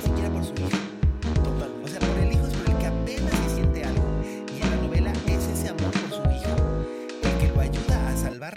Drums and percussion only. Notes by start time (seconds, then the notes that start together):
0.06 kick, ride
0.57 ride
0.71 snare, hi-hat pedal, ride
1.03 kick
1.22 snare, ride
1.36 kick, ride
1.87 ride
2.01 snare, hi-hat pedal, ride
2.20 kick
2.34 kick
2.54 snare, ride
2.67 kick, ride
3.17 ride
3.32 snare, hi-hat pedal, ride
3.64 kick
3.84 snare, ride
3.97 kick, ride
4.48 ride
4.62 snare, hi-hat pedal, ride
4.95 kick
5.15 snare, ride
5.28 kick, ride
5.79 snare, ride
5.93 snare, hi-hat pedal, ride
6.25 kick
6.45 snare, ride
6.58 kick, ride
7.09 ride
7.23 snare, hi-hat pedal, ride
7.42 kick, snare
7.56 kick
7.75 snare, ride
7.88 kick, ride, shaker
8.08 shaker
8.20 shaker